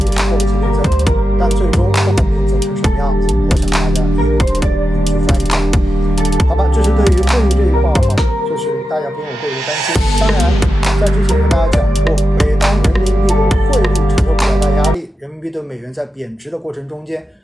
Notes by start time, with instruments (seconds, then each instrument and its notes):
Already playing: 808-style bass G1, analog synth pad D3 G3 A#3 G4
0.01 closed hi-hat
0.07 closed hi-hat
0.12 closed hi-hat
0.18 clap, closed hi-hat
0.40 closed hi-hat
0.63 clean electric guitar A#4
0.84 808-style bass D2, clean electric guitar C5, kick, closed hi-hat
0.92 closed hi-hat
0.99 closed hi-hat
1.07 808-style bass G1, clean electric guitar A#4, kick, closed hi-hat
1.51 closed hi-hat
1.73 808-style bass G2, kick, closed hi-hat
1.96 clap, closed hi-hat
2.18 808-style bass G1, kick, closed hi-hat
2.62 closed hi-hat
2.84 808-style bass D#1, analog synth pad D#3 D4, clean electric guitar A4, kick, closed hi-hat
3.29 808-style bass A#1, closed hi-hat
3.40 808-style bass D#1
3.51 808-style bass D#1, kick, closed hi-hat
3.57 closed hi-hat
3.62 closed hi-hat
3.68 closed hi-hat
3.73 clap, closed hi-hat
3.96 closed hi-hat
4.18 808-style bass A#1, clean electric guitar A#4
4.40 808-style bass D#1, clean electric guitar C5, kick, closed hi-hat
4.47 closed hi-hat
4.55 closed hi-hat
4.62 808-style bass D#1, clean electric guitar D5, kick, closed hi-hat
5.07 closed hi-hat
5.29 808-style bass D#1, kick, closed hi-hat
5.34 closed hi-hat
5.40 closed hi-hat
5.46 closed hi-hat
5.51 clap, closed hi-hat
5.73 808-style bass D#1, kick, closed hi-hat
6.18 clean electric guitar A4, closed hi-hat
6.25 closed hi-hat
6.32 closed hi-hat
6.40 808-style bass C2, analog synth pad G3 A#3 C4 G4, clean electric guitar A4, kick, closed hi-hat
6.84 closed hi-hat
7.07 808-style bass C2, kick, closed hi-hat
7.12 closed hi-hat
7.18 closed hi-hat
7.23 closed hi-hat
7.29 clap, closed hi-hat
7.51 closed hi-hat
7.74 clean electric guitar A#4
7.95 808-style bass G2, clean electric guitar C5, kick, closed hi-hat
8.03 closed hi-hat
8.10 closed hi-hat
8.17 clean electric guitar A#4, kick, snare
9.07 reverse cymbal
9.95 808-style bass G1, analog synth pad D3 G3 A#3 G4, clean electric guitar A4, kick, closed hi-hat, crash, downlifter
10.18 closed hi-hat
10.29 cross-stick
10.40 808-style bass D2, closed hi-hat
10.51 808-style bass G1
10.62 808-style bass G1, kick, closed hi-hat
10.85 clap, closed hi-hat
11.07 closed hi-hat
11.29 808-style bass D2, clean electric guitar A#4, closed hi-hat
11.51 808-style bass G1, clean electric guitar C5, kick, closed hi-hat
11.73 808-style bass G1, clean electric guitar D5, kick, closed hi-hat
11.96 closed hi-hat
12.07 cross-stick
12.18 closed hi-hat
12.40 808-style bass G1, kick, cross-stick, closed hi-hat
12.62 clap, closed hi-hat
12.84 808-style bass G1, kick, closed hi-hat
12.95 cross-stick
13.06 closed hi-hat
13.29 clean electric guitar A4, closed hi-hat
13.51 808-style bass G1, clean electric guitar A4, kick, closed hi-hat
13.73 closed hi-hat
13.85 cross-stick
13.95 closed hi-hat
14.18 808-style bass G1, kick, closed hi-hat
14.40 clap, closed hi-hat
14.62 closed hi-hat
14.84 clean electric guitar A#4, closed hi-hat